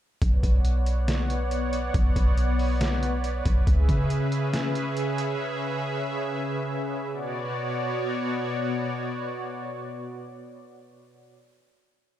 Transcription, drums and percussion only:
0.22 kick loud
0.22 closed hi-hat medium
0.43 kick medium
0.43 closed hi-hat medium
0.65 closed hi-hat medium
0.86 closed hi-hat medium
1.08 snare loud
1.08 closed hi-hat medium
1.30 closed hi-hat medium
1.51 closed hi-hat medium
1.73 closed hi-hat medium
1.94 kick loud
1.94 closed hi-hat medium
2.16 kick medium
2.16 closed hi-hat medium
2.37 closed hi-hat medium
2.59 open hi-hat soft
2.81 snare loud
2.81 closed hi-hat medium
3.03 closed hi-hat medium
3.24 closed hi-hat medium
3.45 kick loud
3.45 closed hi-hat medium
3.67 kick loud
3.67 closed hi-hat medium
3.89 kick medium
3.89 closed hi-hat medium
4.10 closed hi-hat medium
4.32 closed hi-hat medium
4.53 snare loud
4.53 closed hi-hat medium
4.75 closed hi-hat medium
4.97 closed hi-hat medium
5.18 closed hi-hat medium

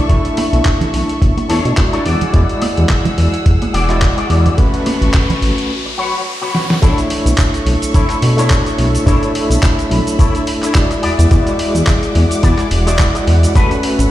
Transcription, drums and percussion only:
0.09 kick loud
0.09 closed hi-hat medium
0.25 closed hi-hat soft
0.37 open hi-hat loud
0.37 high conga medium
0.53 closed hi-hat soft
0.65 kick loud
0.65 clap loud
0.65 closed hi-hat medium
0.81 closed hi-hat soft
0.81 low conga medium
0.94 open hi-hat medium
1.09 closed hi-hat soft
1.22 kick loud
1.22 closed hi-hat medium
1.37 closed hi-hat soft
1.37 high conga medium
1.50 open hi-hat loud
1.65 closed hi-hat soft
1.77 kick loud
1.77 clap loud
1.77 closed hi-hat medium
1.93 closed hi-hat soft
2.06 open hi-hat medium
2.21 closed hi-hat soft
2.21 low conga medium
2.34 kick loud
2.34 closed hi-hat medium
2.49 closed hi-hat soft
2.62 open hi-hat loud
2.62 high conga medium
2.77 closed hi-hat soft
2.89 kick medium
2.89 clap loud
2.89 closed hi-hat medium
3.05 closed hi-hat soft
3.05 low conga medium
3.18 open hi-hat medium
3.34 closed hi-hat soft
3.46 kick loud
3.46 closed hi-hat medium
3.62 closed hi-hat soft
3.62 high conga medium
3.74 open hi-hat loud
3.90 clap soft
3.90 closed hi-hat soft
4.02 kick loud
4.02 clap loud
4.02 closed hi-hat medium
4.18 closed hi-hat soft
4.30 open hi-hat medium
4.46 closed hi-hat soft
4.46 low conga medium
4.58 kick loud
4.58 closed hi-hat medium
4.74 closed hi-hat soft
4.86 open hi-hat loud
4.86 high conga medium
5.02 closed hi-hat soft
5.14 kick loud
5.14 clap loud
5.14 closed hi-hat medium
5.30 closed hi-hat soft
5.30 low conga medium
5.42 open hi-hat medium
5.58 closed hi-hat soft
6.55 snare medium
6.70 snare medium
6.82 kick loud
6.82 closed hi-hat medium
6.82 shaker medium
6.98 closed hi-hat soft
6.98 shaker soft
7.10 open hi-hat loud
7.26 closed hi-hat soft
7.26 shaker medium
7.38 kick loud
7.38 clap loud
7.38 closed hi-hat medium
7.38 shaker medium
7.54 closed hi-hat soft
7.54 shaker soft
7.66 open hi-hat medium
7.82 closed hi-hat soft
7.82 shaker medium
7.94 kick loud
7.94 closed hi-hat medium
7.94 shaker medium
8.10 clap soft
8.10 closed hi-hat soft
8.10 shaker soft
8.22 open hi-hat loud
8.38 closed hi-hat soft
8.38 shaker medium
8.50 kick loud
8.50 clap loud
8.50 closed hi-hat medium
8.50 shaker medium
8.66 closed hi-hat soft
8.66 shaker soft
8.78 open hi-hat medium
8.95 closed hi-hat soft
8.95 shaker medium
9.07 kick loud
9.07 closed hi-hat medium
9.07 shaker medium
9.23 closed hi-hat soft
9.23 shaker soft
9.35 open hi-hat loud
9.51 closed hi-hat soft
9.51 shaker medium
9.63 kick loud
9.63 clap loud
9.63 closed hi-hat medium
9.63 shaker medium
9.79 closed hi-hat soft
9.79 shaker soft
9.91 open hi-hat medium
10.07 closed hi-hat soft
10.07 shaker medium
10.19 kick loud
10.19 closed hi-hat medium
10.19 shaker medium
10.35 closed hi-hat soft
10.35 shaker soft
10.47 open hi-hat loud
10.62 clap soft
10.62 closed hi-hat soft
10.62 shaker medium
10.75 kick loud
10.75 clap loud
10.75 closed hi-hat medium
10.75 shaker medium
10.91 closed hi-hat soft
10.91 shaker soft
11.03 open hi-hat medium
11.19 closed hi-hat soft
11.19 shaker medium
11.31 kick loud
11.31 closed hi-hat medium
11.31 shaker medium
11.47 closed hi-hat soft
11.47 shaker soft
11.59 open hi-hat loud
11.75 closed hi-hat soft
11.75 shaker medium
11.87 kick loud
11.87 clap loud
11.87 closed hi-hat medium
11.87 shaker medium
12.03 closed hi-hat soft
12.03 shaker soft
12.15 open hi-hat loud
12.31 closed hi-hat soft
12.31 shaker medium
12.43 kick loud
12.43 closed hi-hat medium
12.43 shaker medium
12.58 clap soft
12.58 closed hi-hat soft
12.58 shaker soft
12.71 open hi-hat loud
12.87 closed hi-hat soft
12.87 shaker medium
12.99 kick loud
12.99 clap loud
12.99 closed hi-hat medium
12.99 shaker medium
13.15 closed hi-hat soft
13.15 shaker soft
13.27 open hi-hat loud
13.43 closed hi-hat soft
13.43 shaker medium
13.55 kick loud
13.55 closed hi-hat medium
13.55 shaker medium
13.71 closed hi-hat soft
13.71 shaker soft
13.83 open hi-hat loud
13.99 closed hi-hat soft
13.99 shaker medium

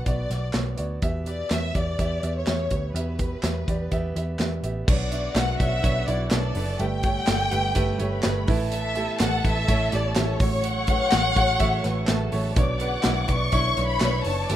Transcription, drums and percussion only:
0.06 kick medium
0.06 closed hi-hat medium
0.30 snare soft
0.30 closed hi-hat medium
0.53 snare loud
0.53 clap medium
0.53 closed hi-hat medium
0.78 closed hi-hat medium
1.02 kick medium
1.02 closed hi-hat medium
1.26 closed hi-hat medium
1.50 snare loud
1.50 clap medium
1.50 closed hi-hat medium
1.75 kick medium
1.75 closed hi-hat medium
1.99 kick medium
1.99 closed hi-hat medium
2.23 closed hi-hat medium
2.47 snare medium
2.47 clap medium
2.47 closed hi-hat medium
2.71 kick medium
2.71 closed hi-hat medium
2.96 closed hi-hat medium
3.19 kick medium
3.19 closed hi-hat medium
3.43 snare medium
3.43 clap medium
3.43 closed hi-hat loud
3.68 kick medium
3.68 closed hi-hat medium
3.92 kick medium
3.92 closed hi-hat medium
4.16 closed hi-hat medium
4.39 snare loud
4.39 clap medium
4.39 closed hi-hat medium
4.64 closed hi-hat medium
4.88 kick loud
4.88 crash loud
5.12 closed hi-hat medium
5.35 snare loud
5.35 clap medium
5.35 closed hi-hat loud
5.60 kick medium
5.60 closed hi-hat medium
5.84 kick medium
5.84 closed hi-hat medium
6.08 closed hi-hat medium
6.31 snare loud
6.31 clap medium
6.31 closed hi-hat medium
6.55 open hi-hat medium
6.79 closed hi-hat medium
7.03 kick medium
7.03 closed hi-hat medium
7.27 snare loud
7.27 clap medium
7.27 closed hi-hat loud
7.51 closed hi-hat medium
7.75 kick medium
7.75 closed hi-hat medium
7.99 closed hi-hat medium
8.23 snare loud
8.23 clap loud
8.23 closed hi-hat medium
8.47 kick medium
8.47 open hi-hat medium
8.72 closed hi-hat medium
8.95 closed hi-hat medium
9.19 snare loud
9.19 clap medium
9.19 closed hi-hat loud
9.45 kick medium
9.45 closed hi-hat medium
9.68 kick medium
9.68 closed hi-hat medium
9.92 snare soft
9.92 closed hi-hat medium
10.15 snare loud
10.15 clap medium
10.15 closed hi-hat medium
10.40 kick loud
10.40 open hi-hat medium
10.64 closed hi-hat loud
10.87 kick loud
10.87 closed hi-hat medium
11.11 snare loud
11.11 clap medium
11.11 closed hi-hat loud
11.36 kick medium
11.36 closed hi-hat medium
11.60 kick medium
11.60 closed hi-hat medium
11.84 snare soft
11.84 closed hi-hat medium
12.07 snare loud
12.07 clap medium
12.07 closed hi-hat medium
12.32 open hi-hat medium
12.56 kick loud
12.56 closed hi-hat medium
12.80 closed hi-hat medium
13.03 snare loud
13.03 clap medium
13.03 closed hi-hat loud
13.28 kick medium
13.28 closed hi-hat medium
13.52 kick medium
13.52 closed hi-hat medium
13.77 snare soft
13.77 closed hi-hat medium
14.00 snare loud
14.00 clap medium
14.00 closed hi-hat medium
14.24 open hi-hat medium
14.50 closed hi-hat loud

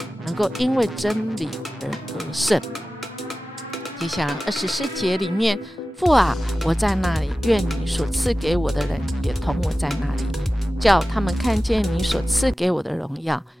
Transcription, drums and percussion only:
0.00 snare medium
0.00 closed hi-hat medium
0.28 shaker medium
0.43 closed hi-hat medium
0.55 snare medium
0.55 closed hi-hat medium
0.82 closed hi-hat medium
0.98 closed hi-hat medium
1.10 snare medium
1.10 closed hi-hat medium
1.38 closed hi-hat soft
1.38 shaker medium
1.53 closed hi-hat medium
1.65 snare medium
1.65 closed hi-hat medium
1.81 closed hi-hat soft
1.93 snare medium
2.08 closed hi-hat medium
2.20 snare medium
2.20 closed hi-hat medium
2.48 snare medium
2.48 closed hi-hat soft
2.48 shaker medium
2.63 closed hi-hat medium
2.75 snare medium
2.75 closed hi-hat medium
3.03 snare medium
3.03 closed hi-hat medium
3.18 closed hi-hat medium
3.30 snare medium
3.30 closed hi-hat medium
3.58 closed hi-hat soft
3.58 shaker medium
3.73 snare medium
3.73 closed hi-hat medium
3.85 snare medium
3.85 closed hi-hat medium
4.01 snare medium
4.01 closed hi-hat soft
4.13 snare medium
4.29 snare medium
4.29 closed hi-hat soft
4.41 snare medium
4.41 closed hi-hat medium
4.56 snare medium
4.68 snare loud
4.68 closed hi-hat soft
4.68 shaker medium
4.84 snare medium
4.84 closed hi-hat soft
4.87 closed hi-hat soft
4.90 closed hi-hat soft
4.92 closed hi-hat soft
6.06 kick loud
6.06 closed hi-hat medium
6.06 crash loud
6.22 closed hi-hat soft
6.49 closed hi-hat medium
6.61 snare loud
6.61 closed hi-hat medium
6.88 closed hi-hat soft
6.88 shaker medium
7.04 closed hi-hat medium
7.16 kick loud
7.16 closed hi-hat medium
7.31 cross-stick medium
7.43 closed hi-hat medium
7.59 closed hi-hat medium
7.71 snare loud
7.71 closed hi-hat medium
7.98 closed hi-hat soft
7.98 shaker medium
8.14 closed hi-hat medium
8.26 kick loud
8.26 closed hi-hat medium
8.42 closed hi-hat soft
8.69 closed hi-hat medium
8.81 snare loud
8.81 closed hi-hat medium
9.08 cross-stick soft
9.08 closed hi-hat soft
9.08 shaker medium
9.24 kick loud
9.24 closed hi-hat medium
9.36 kick medium
9.36 closed hi-hat medium
9.63 kick loud
9.63 closed hi-hat medium
9.71 closed hi-hat medium
9.91 snare loud
9.91 closed hi-hat medium
10.18 shaker medium
10.34 cross-stick medium
10.34 closed hi-hat medium
10.46 kick loud
10.46 closed hi-hat medium
10.62 closed hi-hat soft
10.89 closed hi-hat medium
11.01 snare loud
11.01 closed hi-hat medium
11.29 closed hi-hat soft
11.29 shaker medium
11.33 closed hi-hat soft
11.36 closed hi-hat soft
11.40 closed hi-hat soft
11.44 closed hi-hat soft
11.47 closed hi-hat soft
11.50 closed hi-hat soft
11.53 kick loud
11.53 closed hi-hat soft
11.56 closed hi-hat medium
11.78 cross-stick soft
11.84 closed hi-hat medium
11.99 closed hi-hat medium
12.03 closed hi-hat soft
12.07 closed hi-hat soft
12.12 snare loud
12.12 closed hi-hat medium
12.39 closed hi-hat soft
12.39 shaker medium

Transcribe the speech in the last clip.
能够因为真理而得胜。接下来二十四节里面，父啊，我在那里，愿你所赐给我的人也同我在那里，叫他们看见你所赐给我的荣耀。